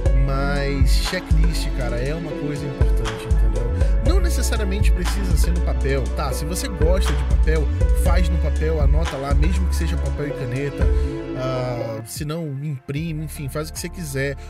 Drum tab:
HH |x-----------x-----------x-----x--x--x-----x-x-x-|x-----------x-----o-----x-----x-----x-----x-----|x-----------x-----------x-----x--x--x-----x-x-x-|x-----------x-----------x-----x--x--x-----x-x-x-|
CP |------------------------x-----------------------|------------------------x-----------------------|------------------------x-----------------------|------------------------x-----------------------|
SD |---------------------------------r--------------|------------------r-----------------------r-----|---------------------------------r--------------|------------------r-----------------------------|
BD |o-----------------o-----------o-----------------|------------------o-----------o-----------o-----|o-----------------o-----------o-----------------|------------------o-----------o-----------o-----|

HH |x-----------x-----------x-----x--x--x-----x-x-x-|x-----------x-----o-----------------------------|
CP |------------------------x-----------------------|------------------------------------------------|
SD |---------------------------------r--------------|------------------r-----------------------------|
BD |o-----------------o-----------o-----------------|------------------o-----------------------------|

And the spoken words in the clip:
Mas checklist, cara, é uma coisa importante, entendeu? Não necessariamente precisa ser no papel, tá? Se você gosta de papel, faz no papel, anota lá, mesmo que seja papel e caneta. Uh, se não, imprime, enfim, faz o que você quiser.